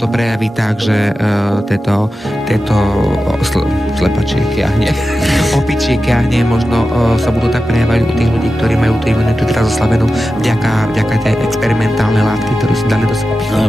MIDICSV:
0, 0, Header, 1, 6, 480
1, 0, Start_track
1, 0, Key_signature, -5, "major"
1, 0, Tempo, 723764
1, 45, Time_signature, 3, 2, 24, 8
1, 1484, Tempo, 691244
1, 2444, Tempo, 677966
1, 5324, Tempo, 668896
1, 7724, Tempo, 684151
1, 9579, End_track
2, 0, Start_track
2, 0, Title_t, "Ambient pad"
2, 0, Program_c, 0, 92
2, 0, Note_on_c, 0, 61, 48
2, 0, Note_on_c, 0, 68, 53
2, 0, Note_on_c, 0, 77, 54
2, 1456, Note_off_c, 0, 68, 0
2, 1472, Note_off_c, 0, 61, 0
2, 1472, Note_on_c, 0, 68, 53
2, 1472, Note_on_c, 0, 75, 51
2, 1480, Note_on_c, 0, 61, 49
2, 1483, Note_off_c, 0, 77, 0
2, 4331, Note_off_c, 0, 68, 0
2, 4331, Note_off_c, 0, 75, 0
2, 4335, Note_off_c, 0, 61, 0
2, 4361, Note_on_c, 0, 61, 52
2, 4364, Note_on_c, 0, 75, 53
2, 4368, Note_on_c, 0, 66, 51
2, 7212, Note_off_c, 0, 61, 0
2, 7213, Note_off_c, 0, 75, 0
2, 7234, Note_on_c, 0, 75, 52
2, 7236, Note_on_c, 0, 68, 54
2, 7238, Note_on_c, 0, 60, 56
2, 7244, Note_off_c, 0, 66, 0
2, 9579, Note_off_c, 0, 60, 0
2, 9579, Note_off_c, 0, 68, 0
2, 9579, Note_off_c, 0, 75, 0
2, 9579, End_track
3, 0, Start_track
3, 0, Title_t, "Violin section"
3, 0, Program_c, 1, 48
3, 1489, Note_on_c, 1, 68, 34
3, 1719, Note_off_c, 1, 68, 0
3, 1727, Note_on_c, 1, 68, 36
3, 1957, Note_off_c, 1, 68, 0
3, 1966, Note_on_c, 1, 68, 30
3, 2197, Note_off_c, 1, 68, 0
3, 2205, Note_on_c, 1, 68, 35
3, 2430, Note_off_c, 1, 68, 0
3, 2438, Note_on_c, 1, 68, 36
3, 2671, Note_off_c, 1, 68, 0
3, 2679, Note_on_c, 1, 68, 34
3, 2917, Note_off_c, 1, 68, 0
3, 2926, Note_on_c, 1, 68, 41
3, 3147, Note_off_c, 1, 68, 0
3, 3155, Note_on_c, 1, 68, 39
3, 3396, Note_off_c, 1, 68, 0
3, 3407, Note_on_c, 1, 68, 33
3, 3643, Note_off_c, 1, 68, 0
3, 3656, Note_on_c, 1, 68, 36
3, 3887, Note_off_c, 1, 68, 0
3, 3897, Note_on_c, 1, 68, 41
3, 4121, Note_off_c, 1, 68, 0
3, 4129, Note_on_c, 1, 68, 38
3, 4363, Note_off_c, 1, 68, 0
3, 4364, Note_on_c, 1, 66, 41
3, 4597, Note_off_c, 1, 66, 0
3, 4606, Note_on_c, 1, 66, 36
3, 4840, Note_off_c, 1, 66, 0
3, 4847, Note_on_c, 1, 66, 43
3, 5075, Note_off_c, 1, 66, 0
3, 5084, Note_on_c, 1, 66, 43
3, 5315, Note_off_c, 1, 66, 0
3, 5323, Note_on_c, 1, 66, 44
3, 5556, Note_off_c, 1, 66, 0
3, 5564, Note_on_c, 1, 66, 37
3, 5800, Note_off_c, 1, 66, 0
3, 5811, Note_on_c, 1, 66, 51
3, 6043, Note_off_c, 1, 66, 0
3, 6054, Note_on_c, 1, 66, 45
3, 6283, Note_off_c, 1, 66, 0
3, 6294, Note_on_c, 1, 66, 43
3, 6522, Note_off_c, 1, 66, 0
3, 6536, Note_on_c, 1, 66, 48
3, 6757, Note_off_c, 1, 66, 0
3, 6766, Note_on_c, 1, 66, 47
3, 6999, Note_off_c, 1, 66, 0
3, 7008, Note_on_c, 1, 66, 41
3, 7241, Note_off_c, 1, 66, 0
3, 7246, Note_on_c, 1, 68, 52
3, 9579, Note_off_c, 1, 68, 0
3, 9579, End_track
4, 0, Start_track
4, 0, Title_t, "Felt piano"
4, 0, Program_c, 2, 0
4, 0, Control_c, 2, 64, 127
4, 46, Note_on_c, 2, 46, 35
4, 57, Control_c, 2, 64, 0
4, 166, Control_c, 2, 64, 127
4, 514, Note_off_c, 2, 46, 0
4, 537, Note_on_c, 2, 58, 24
4, 538, Note_on_c, 2, 61, 23
4, 539, Note_on_c, 2, 68, 28
4, 981, Note_off_c, 2, 58, 0
4, 981, Note_off_c, 2, 61, 0
4, 982, Note_off_c, 2, 68, 0
4, 1008, Note_on_c, 2, 58, 24
4, 1009, Note_on_c, 2, 61, 23
4, 1011, Note_on_c, 2, 68, 24
4, 1459, Note_off_c, 2, 58, 0
4, 1460, Note_off_c, 2, 61, 0
4, 1461, Note_off_c, 2, 68, 0
4, 1488, Note_on_c, 2, 37, 37
4, 1498, Control_c, 2, 64, 0
4, 1613, Control_c, 2, 64, 127
4, 1650, Note_on_c, 2, 44, 31
4, 1820, Note_on_c, 2, 63, 30
4, 1905, Note_off_c, 2, 44, 0
4, 1977, Note_on_c, 2, 68, 33
4, 2068, Note_off_c, 2, 63, 0
4, 2132, Note_on_c, 2, 75, 31
4, 2226, Note_off_c, 2, 68, 0
4, 2295, Note_on_c, 2, 68, 34
4, 2383, Note_off_c, 2, 75, 0
4, 2450, Note_on_c, 2, 63, 33
4, 2546, Note_off_c, 2, 68, 0
4, 2609, Note_on_c, 2, 56, 30
4, 2704, Note_off_c, 2, 63, 0
4, 2772, Note_on_c, 2, 44, 31
4, 2863, Note_off_c, 2, 56, 0
4, 2899, Note_off_c, 2, 37, 0
4, 2931, Note_on_c, 2, 37, 40
4, 2937, Control_c, 2, 64, 0
4, 3023, Note_off_c, 2, 44, 0
4, 3031, Control_c, 2, 64, 127
4, 3092, Note_on_c, 2, 56, 33
4, 3254, Note_on_c, 2, 63, 34
4, 3344, Note_off_c, 2, 56, 0
4, 3403, Note_on_c, 2, 68, 36
4, 3507, Note_off_c, 2, 63, 0
4, 3570, Note_on_c, 2, 75, 34
4, 3662, Note_off_c, 2, 68, 0
4, 3734, Note_on_c, 2, 68, 35
4, 3825, Note_off_c, 2, 75, 0
4, 3888, Note_on_c, 2, 63, 31
4, 3986, Note_off_c, 2, 68, 0
4, 4056, Note_on_c, 2, 56, 35
4, 4143, Note_off_c, 2, 63, 0
4, 4216, Note_on_c, 2, 44, 35
4, 4307, Note_off_c, 2, 56, 0
4, 4340, Note_off_c, 2, 37, 0
4, 4368, Note_on_c, 2, 39, 46
4, 4371, Note_off_c, 2, 44, 0
4, 4378, Control_c, 2, 64, 0
4, 4512, Control_c, 2, 64, 127
4, 4527, Note_on_c, 2, 46, 36
4, 4682, Note_on_c, 2, 63, 38
4, 4781, Note_off_c, 2, 46, 0
4, 4843, Note_on_c, 2, 73, 43
4, 4939, Note_off_c, 2, 63, 0
4, 5000, Note_on_c, 2, 75, 36
4, 5100, Note_off_c, 2, 73, 0
4, 5165, Note_on_c, 2, 66, 45
4, 5259, Note_off_c, 2, 75, 0
4, 5326, Note_on_c, 2, 63, 40
4, 5422, Note_off_c, 2, 66, 0
4, 5486, Note_on_c, 2, 61, 38
4, 5583, Note_off_c, 2, 63, 0
4, 5651, Note_on_c, 2, 46, 41
4, 5742, Note_off_c, 2, 61, 0
4, 5778, Note_off_c, 2, 39, 0
4, 5813, Note_on_c, 2, 39, 53
4, 5819, Control_c, 2, 64, 0
4, 5904, Note_off_c, 2, 46, 0
4, 5942, Control_c, 2, 64, 127
4, 5978, Note_on_c, 2, 61, 42
4, 6134, Note_on_c, 2, 63, 44
4, 6226, Note_off_c, 2, 61, 0
4, 6290, Note_on_c, 2, 73, 44
4, 6384, Note_off_c, 2, 63, 0
4, 6454, Note_on_c, 2, 75, 40
4, 6541, Note_off_c, 2, 73, 0
4, 6609, Note_on_c, 2, 66, 46
4, 6702, Note_off_c, 2, 75, 0
4, 6764, Note_on_c, 2, 63, 41
4, 6861, Note_off_c, 2, 66, 0
4, 6922, Note_on_c, 2, 61, 43
4, 7019, Note_off_c, 2, 63, 0
4, 7083, Note_on_c, 2, 46, 40
4, 7179, Note_off_c, 2, 61, 0
4, 7218, Note_off_c, 2, 39, 0
4, 7241, Note_on_c, 2, 44, 53
4, 7243, Note_off_c, 2, 46, 0
4, 7257, Control_c, 2, 64, 0
4, 7364, Control_c, 2, 64, 127
4, 7409, Note_on_c, 2, 51, 42
4, 7569, Note_on_c, 2, 63, 37
4, 7663, Note_off_c, 2, 51, 0
4, 7722, Note_on_c, 2, 72, 43
4, 7822, Note_off_c, 2, 63, 0
4, 7880, Note_on_c, 2, 75, 39
4, 7977, Note_off_c, 2, 72, 0
4, 8029, Note_on_c, 2, 68, 40
4, 8136, Note_off_c, 2, 75, 0
4, 8199, Note_on_c, 2, 63, 44
4, 8291, Note_off_c, 2, 68, 0
4, 8355, Note_on_c, 2, 60, 41
4, 8456, Note_off_c, 2, 63, 0
4, 8522, Note_on_c, 2, 51, 39
4, 8613, Note_off_c, 2, 60, 0
4, 8651, Note_off_c, 2, 44, 0
4, 8680, Note_on_c, 2, 44, 50
4, 8693, Control_c, 2, 64, 0
4, 8776, Note_off_c, 2, 51, 0
4, 8797, Control_c, 2, 64, 127
4, 8839, Note_on_c, 2, 60, 40
4, 9003, Note_on_c, 2, 63, 36
4, 9096, Note_off_c, 2, 60, 0
4, 9151, Note_on_c, 2, 72, 38
4, 9259, Note_off_c, 2, 63, 0
4, 9321, Note_on_c, 2, 75, 35
4, 9414, Note_off_c, 2, 72, 0
4, 9489, Note_on_c, 2, 68, 39
4, 9579, Note_off_c, 2, 44, 0
4, 9579, Note_off_c, 2, 68, 0
4, 9579, Note_off_c, 2, 75, 0
4, 9579, End_track
5, 0, Start_track
5, 0, Title_t, "Viola"
5, 0, Program_c, 3, 41
5, 1479, Note_on_c, 3, 63, 35
5, 1720, Note_off_c, 3, 63, 0
5, 1729, Note_on_c, 3, 63, 30
5, 1960, Note_off_c, 3, 63, 0
5, 1964, Note_on_c, 3, 63, 37
5, 2195, Note_off_c, 3, 63, 0
5, 2199, Note_on_c, 3, 63, 34
5, 2436, Note_off_c, 3, 63, 0
5, 2446, Note_on_c, 3, 63, 38
5, 2682, Note_off_c, 3, 63, 0
5, 2686, Note_on_c, 3, 63, 32
5, 2917, Note_off_c, 3, 63, 0
5, 2922, Note_on_c, 3, 63, 40
5, 3158, Note_off_c, 3, 63, 0
5, 3162, Note_on_c, 3, 63, 33
5, 3392, Note_off_c, 3, 63, 0
5, 3396, Note_on_c, 3, 63, 43
5, 3632, Note_off_c, 3, 63, 0
5, 3636, Note_on_c, 3, 63, 37
5, 3873, Note_off_c, 3, 63, 0
5, 3877, Note_on_c, 3, 63, 43
5, 4116, Note_off_c, 3, 63, 0
5, 4127, Note_on_c, 3, 63, 36
5, 4357, Note_off_c, 3, 63, 0
5, 4361, Note_on_c, 3, 61, 42
5, 4598, Note_off_c, 3, 61, 0
5, 4604, Note_on_c, 3, 61, 38
5, 4836, Note_off_c, 3, 61, 0
5, 4840, Note_on_c, 3, 61, 45
5, 5073, Note_off_c, 3, 61, 0
5, 5077, Note_on_c, 3, 61, 42
5, 5316, Note_off_c, 3, 61, 0
5, 5321, Note_on_c, 3, 61, 47
5, 5557, Note_off_c, 3, 61, 0
5, 5562, Note_on_c, 3, 61, 43
5, 5795, Note_off_c, 3, 61, 0
5, 5799, Note_on_c, 3, 61, 50
5, 6036, Note_off_c, 3, 61, 0
5, 6043, Note_on_c, 3, 61, 41
5, 6278, Note_off_c, 3, 61, 0
5, 6287, Note_on_c, 3, 61, 49
5, 6512, Note_off_c, 3, 61, 0
5, 6516, Note_on_c, 3, 61, 48
5, 6753, Note_off_c, 3, 61, 0
5, 6762, Note_on_c, 3, 61, 47
5, 6997, Note_off_c, 3, 61, 0
5, 7002, Note_on_c, 3, 61, 42
5, 7238, Note_off_c, 3, 61, 0
5, 7242, Note_on_c, 3, 60, 52
5, 9579, Note_off_c, 3, 60, 0
5, 9579, End_track
6, 0, Start_track
6, 0, Title_t, "Double bass"
6, 0, Program_c, 4, 43
6, 1478, Note_on_c, 4, 37, 38
6, 4370, Note_on_c, 4, 39, 47
6, 4381, Note_off_c, 4, 37, 0
6, 7246, Note_on_c, 4, 32, 51
6, 7257, Note_off_c, 4, 39, 0
6, 9579, Note_off_c, 4, 32, 0
6, 9579, End_track
0, 0, End_of_file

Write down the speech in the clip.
to prejaví tak, že uh, tieto, tieto sl- slepačie kiahne, opičie kiahne možno uh, sa budú tak prejavať u tých ľudí, ktorí majú tú imunitu teraz oslabenú vďaka, vďaka tej experimentálnej látky, ktoré si dali do seba No,